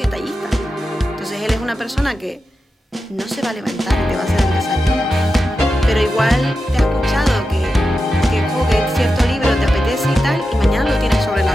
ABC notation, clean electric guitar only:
X:1
M:4/4
L:1/16
Q:1/4=125
K:Fm
V:1 name="Clean electric guitar"
z16 | z16 | [A,EG]2 z [A,EG] z [A,EG] z4 [A,EG] z [A,EG] z2 [FAc] | [FAc]2 z [FAc] z [FAc] z4 [EGc] z [EGc] z2 [EGc] |
[A,EG]2 z [A,EG] z [A,EG] z4 [A,EG] z [A,EG] z2 [FAc] | [FAc]2 z [FAc] z [FAc] z4 [EGc] z [EGc] z2 [EGc] |]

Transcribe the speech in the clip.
detallista. Entonces él es una persona que no se va a levantar y te va a hacer el desayuno. Pero igual te ha escuchado que, que, jo, que cierto libro te apetece y tal, y mañana lo tienes sobre la